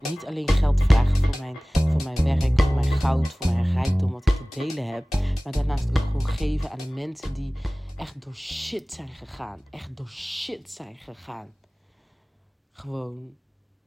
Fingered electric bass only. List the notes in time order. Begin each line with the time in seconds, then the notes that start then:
0.49 F#1
0.91 F#1
1.76 D#2
2.19 D#2
2.43 B1
2.59 C#2
3.03 D#2
3.45 F2
3.87 F#2
5.14 F#1
5.56 G#1
5.80 A#1
5.97 G#1
6.41 F#1
7.25 F#1
7.66 F#1
8.51 D#2
8.93 D#2
9.17 B1
9.34 C#2
9.76 D#2
10.19 F2
10.61 F#2